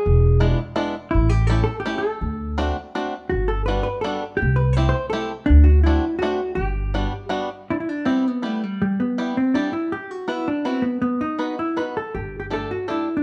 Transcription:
<<
  \new Staff \with { instrumentName = "Hollow-body jazz guitar" } { \time 3/4 \key g \major \tempo 4 = 163 aes'4. r4. | e'8 g'8 a'8 a'8 g'8 a'8~ | a'4. r4. | fis'8 a'8 b'8 b'8 a'8 r8 |
g'8 b'8 c''8 c''8 a'8 r8 | d'8 fis'8 e'4 fis'4 | g'2 r4 | \key e \minor e'32 d'32 e'16 d'8 c'8 b8 a8 g8 |
g8 b4 c'8 d'8 e'8 | g'8 fis'8 e'8 d'8 c'8 b8 | b8 dis'4 e'8 b'8 a'8 | \tuplet 3/2 { g'4 g'8 } a'8 fis'8 \tuplet 3/2 { e'4 d'8 } | }
  \new Staff \with { instrumentName = "Five-string banjo" } { \time 3/4 \key g \major r4 <gis b d' e'>8 r8 <gis b d' e'>8 r8 | r4 <a cis' e' g'>8 r8 <a cis' e' g'>8 r8 | r4 <a c' d' fis'>8 r8 <a c' d' fis'>8 r8 | r4 <g b d' fis'>8 r8 <g b d' fis'>8 r8 |
r4 <a c' e' g'>8 r8 <a c' e' g'>8 r8 | r4 <a c' d' fis'>8 r8 <a c' d' fis'>8 r8 | r4 <g b d' fis'>8 r8 <g b d' fis'>8 r8 | \key e \minor r4 <g b e' g'>8 r8 <g b e' g'>8 r8 |
r4 <g b e' g'>8 r8 <g b e' g'>8 r8 | r4 <b e' fis' b'>8 r8 <b e' fis' b'>8 r8 | r4 <b dis' fis' b'>8 r8 <b dis' fis' b'>8 r8 | r4 <a d' g' a'>8 r8 <a d' g' a'>8 r8 | }
  \new Staff \with { instrumentName = "Upright bass" } { \clef bass \time 3/4 \key g \major e,,2 r4 | a,,2 r4 | d,2 r4 | g,,2 r4 |
c,2 r4 | d,2 r4 | g,,2 r4 | \key e \minor r2. |
r2. | r2. | r2. | g,,2 r4 | }
>>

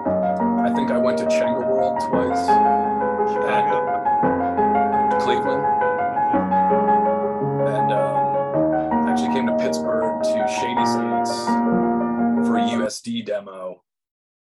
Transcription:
<<
  \new Staff \with { instrumentName = "Upright piano" } { \time 3/4 \key ees \minor \tempo 4 = 84 << { r2. | r8 aes''8 r2 | r2. | r16 aes''8 r2 r16 |
r8 bes''8 r2 | bes''8 r2 r8 | } \\ { <ees'' bes''>16 f''16 bes''16 f''16 bes''16 ees''16 bes'16 ees''16 bes''16 ees''16 f''16 bes''16 | ces''16 f''8 f''16 aes''16 ces''16 aes'16 ces''16 aes''16 ces''16 f''16 aes''16 | ces''16 f''16 aes''16 f''16 aes''16 ces''16 aes'16 ces''16 aes''16 ces''16 f''16 aes''16 | des''8 des''16 aes''16 des''16 aes'16 des16 des''16 aes''16 des''16 aes''16 des''16 |
ees''16 ges''8 ges''16 bes''16 ees''16 bes'16 ees''16 bes''16 ees''16 ges''16 bes''16 | r16 bes'16 f''16 d''16 bes''16 bes'16 f''16 d''16 f''16 bes'16 f''16 d''16 | } >> }
  \new Staff \with { instrumentName = "Upright piano" } { \clef bass \time 3/4 \key ees \minor ges,8 bes4 r4. | f,8 aes4 r4. | f,8 aes4 r4. | ges,8 aes4 r4. |
ees,8 bes4 r4. | bes,4 \tuplet 3/2 { bes8 f4 } bes8 r8 | }
>>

